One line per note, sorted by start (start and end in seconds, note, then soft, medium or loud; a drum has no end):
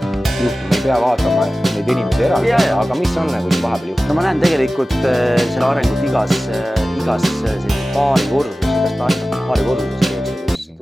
0.01 0.20 G2 medium
0.01 0.24 G3 soft
0.01 0.26 B3 medium
0.01 0.25 D4 medium
0.01 0.25 G4 medium
0.01 high tom medium
0.14 kick medium
0.24 0.96 C2 loud
0.24 0.48 C3 medium
0.24 0.49 G3 medium
0.24 0.49 C4 medium
0.24 0.48 D4 medium
0.24 0.47 G4 medium
0.24 kick loud
0.24 crash loud
0.37 closed hi-hat soft
0.48 0.71 C4 medium
0.48 0.72 D4 medium
0.48 0.72 G4 medium
0.48 closed hi-hat medium
0.71 0.95 G3 medium
0.71 0.95 C4 medium
0.71 0.94 D4 medium
0.71 0.93 G4 medium
0.71 snare loud
0.71 closed hi-hat loud
0.94 1.18 C4 medium
0.94 1.18 D4 medium
0.94 1.18 G4 medium
0.94 closed hi-hat medium
1.06 closed hi-hat soft
1.18 1.89 A1 medium
1.18 1.42 A2 medium
1.18 1.42 E3 medium
1.18 1.42 A3 medium
1.18 1.42 C4 medium
1.18 1.40 E4 loud
1.18 1.40 A4 medium
1.18 kick loud
1.18 closed hi-hat loud
1.30 closed hi-hat soft
1.41 1.63 A3 soft
1.41 1.64 C4 medium
1.41 1.64 E4 medium
1.41 1.65 A4 medium
1.41 closed hi-hat medium
1.53 closed hi-hat soft
1.64 1.88 A3 medium
1.64 1.88 C4 medium
1.64 1.88 E4 medium
1.64 1.87 A4 medium
1.64 snare loud
1.64 closed hi-hat loud
1.88 2.06 B1 loud
1.88 2.12 A3 soft
1.88 2.11 C4 soft
1.88 2.12 E4 medium
1.88 2.12 A4 medium
1.88 closed hi-hat medium
2.11 2.30 C2 loud
2.11 2.35 C3 medium
2.11 2.35 G3 medium
2.11 2.35 C4 medium
2.11 2.35 D4 medium
2.11 2.35 G4 medium
2.11 kick loud
2.11 closed hi-hat loud
2.23 closed hi-hat medium
2.35 2.89 C2 medium
2.35 2.57 C4 medium
2.35 2.58 D4 medium
2.35 2.58 G4 medium
2.35 closed hi-hat medium
2.47 closed hi-hat medium
2.57 2.81 G3 medium
2.57 2.81 C4 medium
2.57 2.81 D4 medium
2.57 2.80 G4 medium
2.57 snare loud
2.57 closed hi-hat loud
2.82 3.03 C4 medium
2.82 3.04 D4 medium
2.82 3.05 G4 medium
2.82 closed hi-hat medium
2.93 snare soft
2.93 closed hi-hat soft
3.04 3.76 F2 medium
3.04 3.28 F3 medium
3.04 3.28 C4 medium
3.04 3.28 F4 loud
3.04 3.26 A4 loud
3.04 kick loud
3.04 closed hi-hat loud
3.27 3.50 C4 soft
3.27 3.51 F4 medium
3.27 3.51 A4 medium
3.27 closed hi-hat medium
3.39 closed hi-hat soft
3.51 3.75 F3 medium
3.51 3.75 C4 medium
3.51 3.74 F4 medium
3.51 3.73 A4 medium
3.51 snare loud
3.51 closed hi-hat loud
3.62 closed hi-hat medium
3.74 3.97 C4 soft
3.74 3.98 F4 medium
3.74 3.98 A4 medium
3.74 closed hi-hat medium
3.98 4.69 C2 loud
3.98 4.21 C3 medium
3.98 4.21 G3 medium
3.98 4.21 C4 medium
3.98 4.20 D4 medium
3.98 4.19 G4 medium
3.98 kick loud
3.98 closed hi-hat loud
4.09 closed hi-hat soft
4.20 4.44 C4 medium
4.20 4.45 D4 medium
4.20 4.44 G4 medium
4.20 closed hi-hat medium
4.44 4.67 G3 medium
4.44 4.68 C4 medium
4.44 4.68 D4 medium
4.44 4.67 G4 medium
4.44 snare loud
4.44 closed hi-hat loud
4.68 4.90 C4 medium
4.68 4.90 D4 medium
4.68 4.91 G4 medium
4.68 closed hi-hat medium
4.79 closed hi-hat soft
4.89 5.60 A1 medium
4.89 5.13 A2 medium
4.89 5.14 E3 medium
4.89 5.14 A3 medium
4.89 5.14 C4 loud
4.89 5.13 E4 loud
4.89 5.12 A4 medium
4.89 kick loud
4.89 closed hi-hat loud
5.02 closed hi-hat soft
5.13 5.36 A3 soft
5.13 5.37 C4 soft
5.13 5.37 E4 medium
5.13 5.37 A4 medium
5.13 closed hi-hat medium
5.25 closed hi-hat soft
5.37 5.60 A3 medium
5.37 5.61 C4 medium
5.37 5.60 E4 medium
5.37 5.59 A4 medium
5.37 snare loud
5.37 closed hi-hat medium
5.60 5.78 B1 medium
5.60 5.82 A3 soft
5.60 5.82 C4 soft
5.60 5.83 E4 medium
5.60 5.83 A4 medium
5.60 closed hi-hat medium
5.83 6.01 C2 medium
5.83 6.06 C3 medium
5.83 6.06 G3 medium
5.83 6.07 C4 medium
5.83 6.06 D4 medium
5.83 6.05 G4 medium
5.83 kick loud
5.83 closed hi-hat loud
5.96 closed hi-hat medium
6.06 6.60 C2 medium
6.06 6.29 C4 medium
6.06 6.30 D4 medium
6.06 6.30 G4 medium
6.06 closed hi-hat medium
6.19 closed hi-hat medium
6.29 6.53 G3 medium
6.29 6.53 C4 medium
6.29 6.53 D4 medium
6.29 6.51 G4 medium
6.29 snare loud
6.29 closed hi-hat loud
6.52 6.75 C4 soft
6.52 6.76 D4 medium
6.52 6.76 G4 medium
6.52 closed hi-hat medium
6.65 closed hi-hat soft
6.76 6.94 F2 medium
6.76 7.00 F3 medium
6.76 7.00 C4 medium
6.76 6.99 F4 medium
6.76 6.98 A4 loud
6.76 kick loud
6.76 closed hi-hat loud
6.99 7.20 E2 medium
6.99 7.22 C4 medium
6.99 7.23 F4 medium
6.99 7.23 A4 medium
6.99 closed hi-hat medium
7.11 closed hi-hat soft
7.22 7.44 D2 medium
7.22 7.46 F3 medium
7.22 7.46 C4 medium
7.22 7.46 F4 medium
7.22 7.45 A4 medium
7.22 snare loud
7.22 closed hi-hat loud
7.35 closed hi-hat medium
7.46 7.67 C2 medium
7.46 7.69 C4 soft
7.46 7.70 F4 medium
7.46 7.69 A4 medium
7.46 kick medium
7.46 closed hi-hat medium
7.69 8.40 C2 loud
7.69 7.93 C3 medium
7.69 7.93 G3 medium
7.69 7.93 C4 medium
7.69 7.93 D4 medium
7.69 7.92 G4 medium
7.69 kick loud
7.69 crash loud
7.81 closed hi-hat soft
7.93 8.16 C4 medium
7.93 8.16 D4 medium
7.93 8.16 G4 medium
7.93 closed hi-hat medium
8.16 8.39 G3 medium
8.16 8.39 C4 medium
8.16 8.39 D4 medium
8.16 8.38 G4 medium
8.16 snare loud
8.16 closed hi-hat loud
8.39 8.62 C4 soft
8.39 8.62 D4 medium
8.39 8.62 G4 medium
8.39 closed hi-hat medium
8.51 closed hi-hat soft
8.62 9.32 A1 medium
8.62 8.85 A2 medium
8.62 8.85 E3 medium
8.62 8.86 A3 medium
8.62 8.86 C4 medium
8.62 8.85 E4 medium
8.62 8.84 A4 loud
8.62 kick loud
8.62 closed hi-hat medium
8.74 closed hi-hat soft
8.85 9.08 A3 medium
8.85 9.08 C4 medium
8.85 9.09 E4 medium
8.85 9.09 A4 medium
8.85 closed hi-hat medium
8.97 closed hi-hat soft
9.09 9.32 A3 medium
9.09 9.32 C4 medium
9.09 9.32 E4 medium
9.09 9.32 A4 medium
9.09 snare loud
9.09 closed hi-hat medium
9.32 9.50 B1 loud
9.32 9.56 A3 medium
9.32 9.55 C4 medium
9.32 9.56 E4 medium
9.32 9.56 A4 medium
9.32 closed hi-hat medium
9.55 9.73 C2 loud
9.55 9.79 C3 medium
9.55 9.79 G3 medium
9.55 9.79 C4 medium
9.55 9.78 D4 medium
9.55 9.77 G4 medium
9.55 kick loud
9.55 closed hi-hat loud
9.67 closed hi-hat medium
9.78 10.31 C2 medium
9.78 10.02 C4 medium
9.78 10.02 D4 medium
9.78 10.02 G4 medium
9.78 closed hi-hat medium
9.91 closed hi-hat soft
10.02 10.25 G3 medium
10.02 10.25 C4 medium
10.02 10.26 D4 medium
10.02 10.25 G4 medium
10.02 snare loud
10.02 closed hi-hat loud
10.25 10.48 C4 medium
10.25 10.49 D4 medium
10.25 10.49 G4 medium
10.25 closed hi-hat medium
10.37 closed hi-hat soft
10.48 10.55 F2 medium
10.48 10.55 F3 loud
10.48 10.55 C4 loud
10.48 10.55 F4 medium
10.48 10.55 A4 loud
10.48 kick loud
10.48 closed hi-hat loud